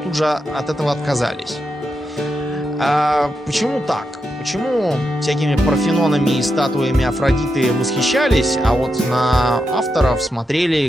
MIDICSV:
0, 0, Header, 1, 5, 480
1, 0, Start_track
1, 0, Key_signature, 1, "major"
1, 0, Tempo, 682594
1, 80, Time_signature, 4, 2, 24, 8
1, 7223, End_track
2, 0, Start_track
2, 0, Title_t, "Mandolin"
2, 0, Program_c, 0, 25
2, 3919, Note_on_c, 0, 59, 82
2, 4157, Note_on_c, 0, 71, 61
2, 4404, Note_on_c, 0, 76, 62
2, 4636, Note_off_c, 0, 71, 0
2, 4645, Note_on_c, 0, 71, 53
2, 4873, Note_off_c, 0, 76, 0
2, 4881, Note_on_c, 0, 76, 71
2, 5115, Note_off_c, 0, 71, 0
2, 5124, Note_on_c, 0, 71, 60
2, 5367, Note_on_c, 0, 62, 65
2, 5596, Note_off_c, 0, 76, 0
2, 5604, Note_on_c, 0, 76, 65
2, 5841, Note_off_c, 0, 59, 0
2, 5845, Note_on_c, 0, 57, 80
2, 5891, Note_off_c, 0, 71, 0
2, 5892, Note_off_c, 0, 76, 0
2, 6087, Note_on_c, 0, 72, 61
2, 6108, Note_off_c, 0, 62, 0
2, 6324, Note_on_c, 0, 78, 63
2, 6561, Note_off_c, 0, 72, 0
2, 6561, Note_on_c, 0, 72, 58
2, 6792, Note_off_c, 0, 78, 0
2, 6800, Note_on_c, 0, 78, 74
2, 7038, Note_off_c, 0, 72, 0
2, 7038, Note_on_c, 0, 72, 66
2, 7223, Note_off_c, 0, 57, 0
2, 7223, Note_off_c, 0, 72, 0
2, 7223, Note_off_c, 0, 78, 0
2, 7223, End_track
3, 0, Start_track
3, 0, Title_t, "Vibraphone"
3, 0, Program_c, 1, 11
3, 3930, Note_on_c, 1, 62, 81
3, 4412, Note_on_c, 1, 64, 68
3, 4422, Note_off_c, 1, 62, 0
3, 5365, Note_on_c, 1, 67, 74
3, 5397, Note_off_c, 1, 64, 0
3, 5838, Note_on_c, 1, 66, 92
3, 5858, Note_off_c, 1, 67, 0
3, 6319, Note_on_c, 1, 69, 81
3, 6335, Note_off_c, 1, 66, 0
3, 6561, Note_on_c, 1, 67, 77
3, 6568, Note_off_c, 1, 69, 0
3, 6799, Note_on_c, 1, 66, 92
3, 6809, Note_off_c, 1, 67, 0
3, 7031, Note_on_c, 1, 69, 88
3, 7047, Note_off_c, 1, 66, 0
3, 7223, Note_off_c, 1, 69, 0
3, 7223, End_track
4, 0, Start_track
4, 0, Title_t, "Steel-string acoustic guitar"
4, 0, Program_c, 2, 25
4, 0, Note_on_c, 2, 50, 44
4, 0, Note_on_c, 2, 62, 55
4, 0, Note_on_c, 2, 66, 56
4, 0, Note_on_c, 2, 69, 60
4, 312, Note_off_c, 2, 69, 0
4, 318, Note_off_c, 2, 66, 0
4, 320, Note_on_c, 2, 69, 42
4, 327, Note_on_c, 2, 66, 46
4, 329, Note_off_c, 2, 62, 0
4, 332, Note_on_c, 2, 62, 40
4, 560, Note_off_c, 2, 62, 0
4, 561, Note_off_c, 2, 66, 0
4, 561, Note_off_c, 2, 69, 0
4, 562, Note_off_c, 2, 50, 0
4, 565, Note_on_c, 2, 50, 58
4, 569, Note_on_c, 2, 62, 60
4, 570, Note_on_c, 2, 66, 69
4, 572, Note_on_c, 2, 69, 81
4, 794, Note_off_c, 2, 69, 0
4, 803, Note_off_c, 2, 66, 0
4, 803, Note_on_c, 2, 69, 45
4, 804, Note_off_c, 2, 50, 0
4, 806, Note_off_c, 2, 62, 0
4, 812, Note_on_c, 2, 66, 45
4, 814, Note_on_c, 2, 62, 42
4, 1039, Note_off_c, 2, 62, 0
4, 1043, Note_off_c, 2, 69, 0
4, 1044, Note_on_c, 2, 50, 53
4, 1045, Note_off_c, 2, 66, 0
4, 1047, Note_on_c, 2, 62, 55
4, 1054, Note_on_c, 2, 66, 64
4, 1058, Note_on_c, 2, 69, 59
4, 1272, Note_off_c, 2, 69, 0
4, 1277, Note_off_c, 2, 66, 0
4, 1280, Note_on_c, 2, 69, 44
4, 1283, Note_off_c, 2, 62, 0
4, 1284, Note_off_c, 2, 50, 0
4, 1285, Note_on_c, 2, 66, 36
4, 1292, Note_on_c, 2, 62, 35
4, 1520, Note_off_c, 2, 62, 0
4, 1522, Note_off_c, 2, 69, 0
4, 1524, Note_on_c, 2, 50, 70
4, 1525, Note_off_c, 2, 66, 0
4, 1529, Note_on_c, 2, 62, 74
4, 1533, Note_on_c, 2, 66, 78
4, 1535, Note_on_c, 2, 69, 81
4, 2001, Note_off_c, 2, 50, 0
4, 2001, Note_off_c, 2, 66, 0
4, 2004, Note_on_c, 2, 50, 73
4, 2005, Note_off_c, 2, 69, 0
4, 2007, Note_off_c, 2, 62, 0
4, 2009, Note_on_c, 2, 66, 72
4, 2010, Note_on_c, 2, 62, 63
4, 2013, Note_on_c, 2, 69, 69
4, 2239, Note_off_c, 2, 69, 0
4, 2244, Note_off_c, 2, 66, 0
4, 2245, Note_off_c, 2, 50, 0
4, 2247, Note_on_c, 2, 69, 39
4, 2248, Note_off_c, 2, 62, 0
4, 2253, Note_on_c, 2, 66, 40
4, 2263, Note_on_c, 2, 62, 39
4, 2480, Note_off_c, 2, 62, 0
4, 2483, Note_off_c, 2, 66, 0
4, 2485, Note_on_c, 2, 50, 67
4, 2487, Note_off_c, 2, 69, 0
4, 2489, Note_on_c, 2, 62, 66
4, 2491, Note_on_c, 2, 66, 63
4, 2494, Note_on_c, 2, 69, 77
4, 2720, Note_off_c, 2, 69, 0
4, 2726, Note_off_c, 2, 50, 0
4, 2727, Note_off_c, 2, 62, 0
4, 2727, Note_off_c, 2, 66, 0
4, 2728, Note_on_c, 2, 69, 50
4, 2736, Note_on_c, 2, 66, 47
4, 2742, Note_on_c, 2, 62, 38
4, 2966, Note_off_c, 2, 62, 0
4, 2967, Note_off_c, 2, 69, 0
4, 2971, Note_off_c, 2, 66, 0
4, 2971, Note_on_c, 2, 50, 52
4, 2975, Note_on_c, 2, 62, 53
4, 2981, Note_on_c, 2, 66, 57
4, 2983, Note_on_c, 2, 69, 54
4, 3203, Note_off_c, 2, 69, 0
4, 3209, Note_off_c, 2, 50, 0
4, 3210, Note_off_c, 2, 62, 0
4, 3211, Note_off_c, 2, 66, 0
4, 3211, Note_on_c, 2, 69, 41
4, 3220, Note_on_c, 2, 66, 46
4, 3224, Note_on_c, 2, 62, 38
4, 3446, Note_off_c, 2, 62, 0
4, 3447, Note_off_c, 2, 66, 0
4, 3449, Note_off_c, 2, 69, 0
4, 3449, Note_on_c, 2, 50, 77
4, 3454, Note_on_c, 2, 62, 73
4, 3456, Note_on_c, 2, 66, 81
4, 3458, Note_on_c, 2, 69, 71
4, 3920, Note_off_c, 2, 50, 0
4, 3923, Note_off_c, 2, 62, 0
4, 3923, Note_on_c, 2, 55, 84
4, 3926, Note_on_c, 2, 62, 78
4, 3927, Note_off_c, 2, 66, 0
4, 3928, Note_off_c, 2, 69, 0
4, 3930, Note_on_c, 2, 59, 86
4, 3931, Note_on_c, 2, 64, 78
4, 4391, Note_off_c, 2, 55, 0
4, 4399, Note_off_c, 2, 59, 0
4, 4400, Note_on_c, 2, 55, 60
4, 4402, Note_off_c, 2, 62, 0
4, 4405, Note_on_c, 2, 62, 59
4, 4408, Note_off_c, 2, 64, 0
4, 4408, Note_on_c, 2, 59, 65
4, 4417, Note_on_c, 2, 64, 67
4, 5110, Note_off_c, 2, 64, 0
4, 5114, Note_off_c, 2, 59, 0
4, 5118, Note_on_c, 2, 64, 52
4, 5122, Note_off_c, 2, 55, 0
4, 5123, Note_on_c, 2, 59, 50
4, 5128, Note_off_c, 2, 62, 0
4, 5130, Note_on_c, 2, 62, 47
4, 5358, Note_off_c, 2, 59, 0
4, 5359, Note_off_c, 2, 62, 0
4, 5361, Note_off_c, 2, 64, 0
4, 5361, Note_on_c, 2, 55, 69
4, 5366, Note_on_c, 2, 59, 72
4, 5367, Note_on_c, 2, 62, 74
4, 5371, Note_on_c, 2, 64, 69
4, 5591, Note_off_c, 2, 64, 0
4, 5600, Note_off_c, 2, 59, 0
4, 5600, Note_on_c, 2, 64, 57
4, 5603, Note_off_c, 2, 55, 0
4, 5604, Note_off_c, 2, 62, 0
4, 5608, Note_on_c, 2, 59, 50
4, 5612, Note_on_c, 2, 62, 46
4, 5842, Note_off_c, 2, 64, 0
4, 5845, Note_off_c, 2, 59, 0
4, 5846, Note_off_c, 2, 62, 0
4, 5847, Note_on_c, 2, 50, 75
4, 5848, Note_on_c, 2, 66, 73
4, 5849, Note_on_c, 2, 60, 77
4, 5853, Note_on_c, 2, 69, 87
4, 6315, Note_off_c, 2, 50, 0
4, 6318, Note_on_c, 2, 50, 67
4, 6321, Note_off_c, 2, 60, 0
4, 6324, Note_on_c, 2, 60, 55
4, 6325, Note_off_c, 2, 66, 0
4, 6325, Note_off_c, 2, 69, 0
4, 6333, Note_on_c, 2, 69, 60
4, 7032, Note_off_c, 2, 69, 0
4, 7041, Note_on_c, 2, 69, 54
4, 7048, Note_on_c, 2, 66, 49
4, 7052, Note_off_c, 2, 60, 0
4, 7055, Note_on_c, 2, 60, 47
4, 7076, Note_off_c, 2, 50, 0
4, 7223, Note_off_c, 2, 60, 0
4, 7223, Note_off_c, 2, 66, 0
4, 7223, Note_off_c, 2, 69, 0
4, 7223, End_track
5, 0, Start_track
5, 0, Title_t, "Drums"
5, 3924, Note_on_c, 9, 49, 89
5, 3926, Note_on_c, 9, 36, 102
5, 3933, Note_on_c, 9, 54, 45
5, 3994, Note_off_c, 9, 49, 0
5, 3996, Note_off_c, 9, 36, 0
5, 4003, Note_off_c, 9, 54, 0
5, 4049, Note_on_c, 9, 82, 49
5, 4120, Note_off_c, 9, 82, 0
5, 4171, Note_on_c, 9, 54, 46
5, 4242, Note_off_c, 9, 54, 0
5, 4284, Note_on_c, 9, 82, 44
5, 4355, Note_off_c, 9, 82, 0
5, 4403, Note_on_c, 9, 82, 71
5, 4408, Note_on_c, 9, 38, 104
5, 4408, Note_on_c, 9, 54, 84
5, 4473, Note_off_c, 9, 82, 0
5, 4478, Note_off_c, 9, 38, 0
5, 4478, Note_off_c, 9, 54, 0
5, 4524, Note_on_c, 9, 82, 60
5, 4594, Note_off_c, 9, 82, 0
5, 4652, Note_on_c, 9, 54, 51
5, 4722, Note_off_c, 9, 54, 0
5, 4763, Note_on_c, 9, 82, 50
5, 4834, Note_off_c, 9, 82, 0
5, 4885, Note_on_c, 9, 36, 89
5, 4886, Note_on_c, 9, 82, 67
5, 4955, Note_off_c, 9, 36, 0
5, 4956, Note_off_c, 9, 82, 0
5, 5006, Note_on_c, 9, 82, 50
5, 5076, Note_off_c, 9, 82, 0
5, 5123, Note_on_c, 9, 36, 99
5, 5193, Note_off_c, 9, 36, 0
5, 5245, Note_on_c, 9, 82, 49
5, 5316, Note_off_c, 9, 82, 0
5, 5359, Note_on_c, 9, 54, 90
5, 5363, Note_on_c, 9, 82, 82
5, 5367, Note_on_c, 9, 38, 96
5, 5430, Note_off_c, 9, 54, 0
5, 5433, Note_off_c, 9, 82, 0
5, 5437, Note_off_c, 9, 38, 0
5, 5484, Note_on_c, 9, 82, 48
5, 5555, Note_off_c, 9, 82, 0
5, 5598, Note_on_c, 9, 54, 52
5, 5668, Note_off_c, 9, 54, 0
5, 5722, Note_on_c, 9, 82, 58
5, 5792, Note_off_c, 9, 82, 0
5, 5841, Note_on_c, 9, 54, 47
5, 5842, Note_on_c, 9, 82, 64
5, 5843, Note_on_c, 9, 36, 107
5, 5912, Note_off_c, 9, 54, 0
5, 5913, Note_off_c, 9, 36, 0
5, 5913, Note_off_c, 9, 82, 0
5, 5966, Note_on_c, 9, 82, 55
5, 6036, Note_off_c, 9, 82, 0
5, 6080, Note_on_c, 9, 54, 49
5, 6082, Note_on_c, 9, 36, 102
5, 6150, Note_off_c, 9, 54, 0
5, 6153, Note_off_c, 9, 36, 0
5, 6203, Note_on_c, 9, 82, 40
5, 6274, Note_off_c, 9, 82, 0
5, 6318, Note_on_c, 9, 82, 80
5, 6319, Note_on_c, 9, 54, 91
5, 6324, Note_on_c, 9, 38, 108
5, 6389, Note_off_c, 9, 54, 0
5, 6389, Note_off_c, 9, 82, 0
5, 6394, Note_off_c, 9, 38, 0
5, 6443, Note_on_c, 9, 82, 62
5, 6513, Note_off_c, 9, 82, 0
5, 6556, Note_on_c, 9, 38, 35
5, 6558, Note_on_c, 9, 82, 51
5, 6560, Note_on_c, 9, 36, 91
5, 6566, Note_on_c, 9, 54, 51
5, 6626, Note_off_c, 9, 38, 0
5, 6628, Note_off_c, 9, 82, 0
5, 6630, Note_off_c, 9, 36, 0
5, 6636, Note_off_c, 9, 54, 0
5, 6680, Note_on_c, 9, 82, 49
5, 6751, Note_off_c, 9, 82, 0
5, 6801, Note_on_c, 9, 82, 63
5, 6871, Note_off_c, 9, 82, 0
5, 6919, Note_on_c, 9, 82, 52
5, 6990, Note_off_c, 9, 82, 0
5, 7038, Note_on_c, 9, 36, 103
5, 7039, Note_on_c, 9, 54, 26
5, 7109, Note_off_c, 9, 36, 0
5, 7109, Note_off_c, 9, 54, 0
5, 7161, Note_on_c, 9, 82, 44
5, 7223, Note_off_c, 9, 82, 0
5, 7223, End_track
0, 0, End_of_file